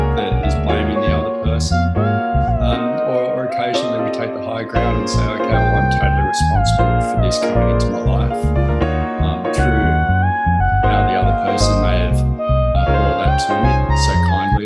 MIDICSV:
0, 0, Header, 1, 4, 480
1, 0, Start_track
1, 0, Tempo, 507185
1, 649, Time_signature, 4, 2, 24, 8
1, 13799, End_track
2, 0, Start_track
2, 0, Title_t, "Analog synth lead"
2, 0, Program_c, 0, 81
2, 0, Note_on_c, 0, 80, 108
2, 418, Note_off_c, 0, 80, 0
2, 900, Note_on_c, 0, 73, 112
2, 1343, Note_off_c, 0, 73, 0
2, 1619, Note_on_c, 0, 77, 105
2, 1726, Note_off_c, 0, 77, 0
2, 1865, Note_on_c, 0, 77, 98
2, 2343, Note_on_c, 0, 75, 113
2, 2357, Note_off_c, 0, 77, 0
2, 3303, Note_on_c, 0, 77, 92
2, 3317, Note_off_c, 0, 75, 0
2, 3540, Note_off_c, 0, 77, 0
2, 3545, Note_on_c, 0, 75, 89
2, 4224, Note_off_c, 0, 75, 0
2, 5236, Note_on_c, 0, 79, 107
2, 5839, Note_on_c, 0, 80, 107
2, 5853, Note_off_c, 0, 79, 0
2, 6194, Note_on_c, 0, 77, 106
2, 6209, Note_off_c, 0, 80, 0
2, 6795, Note_on_c, 0, 75, 96
2, 6809, Note_off_c, 0, 77, 0
2, 7146, Note_off_c, 0, 75, 0
2, 7153, Note_on_c, 0, 74, 72
2, 7592, Note_off_c, 0, 74, 0
2, 9070, Note_on_c, 0, 78, 94
2, 9669, Note_on_c, 0, 80, 106
2, 9683, Note_off_c, 0, 78, 0
2, 10022, Note_off_c, 0, 80, 0
2, 10035, Note_on_c, 0, 78, 110
2, 10634, Note_on_c, 0, 77, 102
2, 10648, Note_off_c, 0, 78, 0
2, 10985, Note_off_c, 0, 77, 0
2, 10989, Note_on_c, 0, 75, 73
2, 11429, Note_off_c, 0, 75, 0
2, 11719, Note_on_c, 0, 75, 83
2, 12042, Note_off_c, 0, 75, 0
2, 12074, Note_on_c, 0, 77, 97
2, 12554, Note_on_c, 0, 79, 102
2, 12568, Note_off_c, 0, 77, 0
2, 12904, Note_off_c, 0, 79, 0
2, 12912, Note_on_c, 0, 80, 83
2, 13016, Note_off_c, 0, 80, 0
2, 13151, Note_on_c, 0, 82, 114
2, 13512, Note_on_c, 0, 80, 96
2, 13526, Note_off_c, 0, 82, 0
2, 13799, Note_off_c, 0, 80, 0
2, 13799, End_track
3, 0, Start_track
3, 0, Title_t, "Grand piano"
3, 0, Program_c, 1, 0
3, 0, Control_c, 1, 64, 127
3, 0, Note_on_c, 1, 58, 82
3, 0, Note_on_c, 1, 61, 57
3, 0, Note_on_c, 1, 62, 70
3, 0, Note_on_c, 1, 66, 71
3, 0, Note_on_c, 1, 68, 73
3, 0, Note_on_c, 1, 70, 93
3, 0, Note_on_c, 1, 73, 93
3, 0, Note_on_c, 1, 80, 63
3, 152, Note_off_c, 1, 80, 0
3, 169, Note_on_c, 1, 78, 75
3, 393, Note_off_c, 1, 78, 0
3, 408, Note_on_c, 1, 76, 78
3, 582, Note_off_c, 1, 58, 0
3, 583, Note_off_c, 1, 66, 0
3, 585, Note_off_c, 1, 68, 0
3, 587, Note_off_c, 1, 70, 0
3, 610, Note_off_c, 1, 62, 0
3, 632, Note_off_c, 1, 76, 0
3, 647, Note_on_c, 1, 58, 84
3, 651, Note_on_c, 1, 65, 86
3, 651, Note_on_c, 1, 66, 85
3, 656, Note_off_c, 1, 73, 0
3, 656, Note_on_c, 1, 68, 86
3, 656, Note_on_c, 1, 73, 97
3, 660, Control_c, 1, 64, 0
3, 664, Note_off_c, 1, 61, 0
3, 820, Control_c, 1, 64, 127
3, 1523, Note_off_c, 1, 58, 0
3, 1525, Note_off_c, 1, 65, 0
3, 1525, Note_off_c, 1, 66, 0
3, 1527, Note_off_c, 1, 73, 0
3, 1528, Note_off_c, 1, 68, 0
3, 1843, Note_on_c, 1, 58, 72
3, 1849, Note_on_c, 1, 65, 63
3, 1852, Note_on_c, 1, 66, 61
3, 1853, Note_on_c, 1, 68, 64
3, 1855, Note_on_c, 1, 73, 71
3, 2504, Note_off_c, 1, 58, 0
3, 2506, Note_off_c, 1, 65, 0
3, 2508, Note_off_c, 1, 66, 0
3, 2509, Note_off_c, 1, 68, 0
3, 2510, Note_off_c, 1, 73, 0
3, 2565, Note_on_c, 1, 60, 77
3, 2570, Note_on_c, 1, 63, 70
3, 2572, Note_on_c, 1, 66, 71
3, 2574, Note_on_c, 1, 70, 71
3, 2576, Note_on_c, 1, 75, 80
3, 2585, Control_c, 1, 64, 0
3, 2767, Control_c, 1, 64, 127
3, 3444, Note_off_c, 1, 60, 0
3, 3446, Note_off_c, 1, 63, 0
3, 3447, Note_off_c, 1, 66, 0
3, 3448, Note_off_c, 1, 70, 0
3, 3449, Note_off_c, 1, 75, 0
3, 3531, Note_on_c, 1, 60, 70
3, 3531, Note_on_c, 1, 65, 62
3, 3535, Note_on_c, 1, 67, 62
3, 3538, Note_on_c, 1, 69, 66
3, 3539, Note_on_c, 1, 75, 78
3, 3548, Control_c, 1, 64, 0
3, 3701, Control_c, 1, 64, 127
3, 3752, Note_off_c, 1, 60, 0
3, 3752, Note_off_c, 1, 65, 0
3, 3754, Note_off_c, 1, 67, 0
3, 3756, Note_off_c, 1, 69, 0
3, 3756, Note_off_c, 1, 75, 0
3, 3770, Note_on_c, 1, 60, 71
3, 3773, Note_on_c, 1, 65, 62
3, 3776, Note_on_c, 1, 67, 64
3, 3777, Note_on_c, 1, 69, 62
3, 3781, Note_on_c, 1, 74, 64
3, 3836, Note_off_c, 1, 74, 0
3, 3838, Note_on_c, 1, 75, 73
3, 4428, Note_off_c, 1, 60, 0
3, 4430, Note_off_c, 1, 65, 0
3, 4431, Note_off_c, 1, 67, 0
3, 4432, Note_off_c, 1, 69, 0
3, 4462, Note_off_c, 1, 75, 0
3, 4491, Note_on_c, 1, 58, 90
3, 4497, Note_on_c, 1, 61, 80
3, 4498, Note_on_c, 1, 65, 89
3, 4501, Note_on_c, 1, 68, 85
3, 4506, Note_on_c, 1, 72, 102
3, 4508, Control_c, 1, 64, 0
3, 4697, Control_c, 1, 64, 127
3, 5040, Note_off_c, 1, 58, 0
3, 5043, Note_off_c, 1, 61, 0
3, 5043, Note_off_c, 1, 65, 0
3, 5045, Note_off_c, 1, 68, 0
3, 5047, Note_off_c, 1, 72, 0
3, 5097, Note_on_c, 1, 58, 76
3, 5100, Note_on_c, 1, 61, 70
3, 5101, Note_on_c, 1, 65, 72
3, 5104, Note_on_c, 1, 68, 66
3, 5107, Note_on_c, 1, 72, 82
3, 5202, Note_off_c, 1, 58, 0
3, 5206, Note_off_c, 1, 65, 0
3, 5207, Note_off_c, 1, 61, 0
3, 5210, Note_off_c, 1, 68, 0
3, 5211, Note_off_c, 1, 72, 0
3, 5216, Note_on_c, 1, 58, 63
3, 5220, Note_on_c, 1, 65, 58
3, 5221, Note_on_c, 1, 61, 62
3, 5227, Note_on_c, 1, 68, 56
3, 5227, Note_on_c, 1, 72, 75
3, 6090, Note_off_c, 1, 58, 0
3, 6092, Note_off_c, 1, 61, 0
3, 6092, Note_off_c, 1, 65, 0
3, 6095, Note_off_c, 1, 68, 0
3, 6096, Note_off_c, 1, 72, 0
3, 6416, Note_on_c, 1, 58, 78
3, 6420, Note_on_c, 1, 62, 68
3, 6420, Note_on_c, 1, 65, 71
3, 6426, Note_on_c, 1, 68, 70
3, 6427, Note_on_c, 1, 72, 85
3, 6428, Control_c, 1, 64, 0
3, 6597, Control_c, 1, 64, 127
3, 6962, Note_off_c, 1, 58, 0
3, 6965, Note_off_c, 1, 62, 0
3, 6965, Note_off_c, 1, 65, 0
3, 6967, Note_off_c, 1, 68, 0
3, 6968, Note_off_c, 1, 72, 0
3, 7017, Note_on_c, 1, 58, 78
3, 7017, Note_on_c, 1, 62, 71
3, 7023, Note_on_c, 1, 65, 69
3, 7025, Note_on_c, 1, 68, 72
3, 7029, Note_on_c, 1, 70, 84
3, 7125, Note_off_c, 1, 58, 0
3, 7126, Note_off_c, 1, 62, 0
3, 7130, Note_off_c, 1, 65, 0
3, 7130, Note_off_c, 1, 68, 0
3, 7133, Note_off_c, 1, 70, 0
3, 7139, Note_on_c, 1, 58, 68
3, 7140, Note_on_c, 1, 62, 63
3, 7145, Note_on_c, 1, 65, 63
3, 7146, Note_on_c, 1, 68, 65
3, 7148, Note_on_c, 1, 71, 59
3, 7201, Note_off_c, 1, 71, 0
3, 7208, Note_on_c, 1, 72, 71
3, 7849, Note_off_c, 1, 68, 0
3, 7858, Note_on_c, 1, 77, 67
3, 7859, Note_off_c, 1, 62, 0
3, 7861, Note_off_c, 1, 65, 0
3, 7863, Note_on_c, 1, 68, 62
3, 7893, Note_off_c, 1, 72, 0
3, 8011, Note_off_c, 1, 58, 0
3, 8086, Note_off_c, 1, 77, 0
3, 8089, Note_off_c, 1, 68, 0
3, 8097, Note_on_c, 1, 74, 81
3, 8106, Note_on_c, 1, 65, 68
3, 8211, Note_off_c, 1, 74, 0
3, 8216, Note_off_c, 1, 65, 0
3, 8219, Note_on_c, 1, 70, 70
3, 8226, Note_on_c, 1, 62, 57
3, 8333, Note_on_c, 1, 58, 91
3, 8334, Note_on_c, 1, 63, 89
3, 8338, Note_on_c, 1, 65, 86
3, 8342, Note_on_c, 1, 66, 85
3, 8346, Note_on_c, 1, 73, 108
3, 8349, Control_c, 1, 64, 0
3, 8446, Note_off_c, 1, 70, 0
3, 8450, Note_off_c, 1, 62, 0
3, 8513, Control_c, 1, 64, 127
3, 8881, Note_off_c, 1, 58, 0
3, 8881, Note_off_c, 1, 63, 0
3, 8883, Note_off_c, 1, 65, 0
3, 8885, Note_off_c, 1, 66, 0
3, 8887, Note_off_c, 1, 73, 0
3, 8932, Note_on_c, 1, 58, 73
3, 8935, Note_on_c, 1, 63, 72
3, 8939, Note_on_c, 1, 65, 74
3, 8940, Note_on_c, 1, 73, 85
3, 8941, Note_on_c, 1, 66, 73
3, 9037, Note_off_c, 1, 58, 0
3, 9041, Note_off_c, 1, 63, 0
3, 9047, Note_off_c, 1, 65, 0
3, 9047, Note_off_c, 1, 66, 0
3, 9048, Note_off_c, 1, 73, 0
3, 9051, Note_on_c, 1, 58, 70
3, 9055, Note_on_c, 1, 63, 62
3, 9059, Note_on_c, 1, 61, 59
3, 9061, Note_on_c, 1, 66, 61
3, 9066, Note_on_c, 1, 73, 73
3, 9926, Note_off_c, 1, 58, 0
3, 9928, Note_off_c, 1, 63, 0
3, 9930, Note_off_c, 1, 61, 0
3, 9931, Note_off_c, 1, 66, 0
3, 9934, Note_off_c, 1, 73, 0
3, 10247, Note_on_c, 1, 58, 77
3, 10249, Note_on_c, 1, 63, 75
3, 10252, Note_on_c, 1, 66, 74
3, 10256, Note_on_c, 1, 68, 72
3, 10257, Note_on_c, 1, 72, 86
3, 10269, Control_c, 1, 64, 0
3, 10418, Control_c, 1, 64, 127
3, 10797, Note_off_c, 1, 58, 0
3, 10798, Note_off_c, 1, 63, 0
3, 10799, Note_off_c, 1, 66, 0
3, 10801, Note_off_c, 1, 68, 0
3, 10802, Note_off_c, 1, 72, 0
3, 10850, Note_on_c, 1, 58, 79
3, 10852, Note_on_c, 1, 63, 70
3, 10856, Note_on_c, 1, 66, 68
3, 10858, Note_on_c, 1, 68, 74
3, 10862, Note_on_c, 1, 72, 82
3, 10955, Note_off_c, 1, 58, 0
3, 10959, Note_off_c, 1, 63, 0
3, 10961, Note_off_c, 1, 66, 0
3, 10965, Note_off_c, 1, 68, 0
3, 10965, Note_off_c, 1, 72, 0
3, 10969, Note_on_c, 1, 58, 69
3, 10973, Note_on_c, 1, 63, 61
3, 10975, Note_on_c, 1, 66, 60
3, 10979, Note_on_c, 1, 72, 75
3, 10980, Note_on_c, 1, 68, 60
3, 11845, Note_off_c, 1, 58, 0
3, 11846, Note_off_c, 1, 63, 0
3, 11848, Note_off_c, 1, 66, 0
3, 11849, Note_off_c, 1, 72, 0
3, 11850, Note_off_c, 1, 68, 0
3, 12173, Note_on_c, 1, 61, 82
3, 12175, Note_on_c, 1, 63, 66
3, 12179, Note_on_c, 1, 65, 69
3, 12183, Note_on_c, 1, 68, 72
3, 12185, Control_c, 1, 64, 0
3, 12188, Note_on_c, 1, 70, 74
3, 12239, Note_off_c, 1, 70, 0
3, 12246, Note_on_c, 1, 72, 85
3, 12327, Control_c, 1, 64, 127
3, 12719, Note_off_c, 1, 61, 0
3, 12720, Note_off_c, 1, 63, 0
3, 12722, Note_off_c, 1, 65, 0
3, 12724, Note_off_c, 1, 68, 0
3, 12755, Note_off_c, 1, 72, 0
3, 12769, Note_on_c, 1, 61, 78
3, 12771, Note_on_c, 1, 63, 70
3, 12774, Note_on_c, 1, 65, 69
3, 12778, Note_on_c, 1, 68, 67
3, 12779, Note_on_c, 1, 72, 83
3, 12872, Note_off_c, 1, 61, 0
3, 12877, Note_off_c, 1, 63, 0
3, 12880, Note_off_c, 1, 65, 0
3, 12882, Note_off_c, 1, 68, 0
3, 12885, Note_off_c, 1, 72, 0
3, 12886, Note_on_c, 1, 61, 64
3, 12891, Note_on_c, 1, 63, 59
3, 12894, Note_on_c, 1, 65, 62
3, 12896, Note_on_c, 1, 68, 58
3, 12899, Note_on_c, 1, 72, 74
3, 13762, Note_off_c, 1, 61, 0
3, 13765, Note_off_c, 1, 63, 0
3, 13766, Note_off_c, 1, 65, 0
3, 13767, Note_off_c, 1, 68, 0
3, 13769, Note_off_c, 1, 72, 0
3, 13799, End_track
4, 0, Start_track
4, 0, Title_t, "Fingered electric bass"
4, 0, Program_c, 2, 33
4, 0, Note_on_c, 2, 37, 87
4, 117, Note_off_c, 2, 37, 0
4, 294, Note_on_c, 2, 35, 83
4, 385, Note_off_c, 2, 35, 0
4, 413, Note_on_c, 2, 37, 73
4, 504, Note_off_c, 2, 37, 0
4, 533, Note_on_c, 2, 38, 73
4, 653, Note_off_c, 2, 38, 0
4, 653, Note_on_c, 2, 39, 84
4, 837, Note_off_c, 2, 39, 0
4, 1013, Note_on_c, 2, 39, 100
4, 1104, Note_off_c, 2, 39, 0
4, 1374, Note_on_c, 2, 39, 88
4, 1558, Note_off_c, 2, 39, 0
4, 1612, Note_on_c, 2, 41, 88
4, 1797, Note_off_c, 2, 41, 0
4, 1854, Note_on_c, 2, 44, 83
4, 2039, Note_off_c, 2, 44, 0
4, 2215, Note_on_c, 2, 37, 87
4, 2307, Note_off_c, 2, 37, 0
4, 2336, Note_on_c, 2, 34, 76
4, 2427, Note_off_c, 2, 34, 0
4, 2456, Note_on_c, 2, 35, 72
4, 2548, Note_off_c, 2, 35, 0
4, 4498, Note_on_c, 2, 34, 99
4, 4682, Note_off_c, 2, 34, 0
4, 4861, Note_on_c, 2, 34, 95
4, 4952, Note_off_c, 2, 34, 0
4, 5216, Note_on_c, 2, 34, 95
4, 5457, Note_off_c, 2, 34, 0
4, 5457, Note_on_c, 2, 36, 90
4, 5642, Note_off_c, 2, 36, 0
4, 5697, Note_on_c, 2, 37, 93
4, 5882, Note_off_c, 2, 37, 0
4, 6058, Note_on_c, 2, 39, 74
4, 6150, Note_off_c, 2, 39, 0
4, 6181, Note_on_c, 2, 32, 74
4, 6272, Note_off_c, 2, 32, 0
4, 6300, Note_on_c, 2, 33, 74
4, 6392, Note_off_c, 2, 33, 0
4, 6423, Note_on_c, 2, 34, 103
4, 6606, Note_off_c, 2, 34, 0
4, 6782, Note_on_c, 2, 34, 104
4, 6873, Note_off_c, 2, 34, 0
4, 7142, Note_on_c, 2, 34, 83
4, 7418, Note_off_c, 2, 34, 0
4, 7619, Note_on_c, 2, 36, 86
4, 7804, Note_off_c, 2, 36, 0
4, 7979, Note_on_c, 2, 38, 96
4, 8071, Note_off_c, 2, 38, 0
4, 8097, Note_on_c, 2, 37, 88
4, 8189, Note_off_c, 2, 37, 0
4, 8221, Note_on_c, 2, 38, 73
4, 8312, Note_off_c, 2, 38, 0
4, 8341, Note_on_c, 2, 39, 113
4, 8524, Note_off_c, 2, 39, 0
4, 8701, Note_on_c, 2, 39, 100
4, 8792, Note_off_c, 2, 39, 0
4, 9061, Note_on_c, 2, 37, 95
4, 9244, Note_off_c, 2, 37, 0
4, 9300, Note_on_c, 2, 39, 98
4, 9483, Note_off_c, 2, 39, 0
4, 9542, Note_on_c, 2, 42, 96
4, 9725, Note_off_c, 2, 42, 0
4, 9899, Note_on_c, 2, 41, 74
4, 9990, Note_off_c, 2, 41, 0
4, 10017, Note_on_c, 2, 30, 82
4, 10109, Note_off_c, 2, 30, 0
4, 10137, Note_on_c, 2, 31, 73
4, 10229, Note_off_c, 2, 31, 0
4, 10256, Note_on_c, 2, 32, 98
4, 10440, Note_off_c, 2, 32, 0
4, 10615, Note_on_c, 2, 32, 94
4, 10707, Note_off_c, 2, 32, 0
4, 10976, Note_on_c, 2, 32, 88
4, 11217, Note_off_c, 2, 32, 0
4, 11217, Note_on_c, 2, 34, 93
4, 11401, Note_off_c, 2, 34, 0
4, 11455, Note_on_c, 2, 36, 90
4, 11640, Note_off_c, 2, 36, 0
4, 11818, Note_on_c, 2, 36, 86
4, 11934, Note_off_c, 2, 36, 0
4, 11934, Note_on_c, 2, 35, 78
4, 12027, Note_off_c, 2, 35, 0
4, 12056, Note_on_c, 2, 36, 76
4, 12148, Note_off_c, 2, 36, 0
4, 12184, Note_on_c, 2, 37, 99
4, 12365, Note_off_c, 2, 37, 0
4, 12539, Note_on_c, 2, 37, 91
4, 12629, Note_off_c, 2, 37, 0
4, 12895, Note_on_c, 2, 36, 83
4, 13079, Note_off_c, 2, 36, 0
4, 13139, Note_on_c, 2, 37, 94
4, 13322, Note_off_c, 2, 37, 0
4, 13381, Note_on_c, 2, 41, 89
4, 13563, Note_off_c, 2, 41, 0
4, 13735, Note_on_c, 2, 36, 85
4, 13799, Note_off_c, 2, 36, 0
4, 13799, End_track
0, 0, End_of_file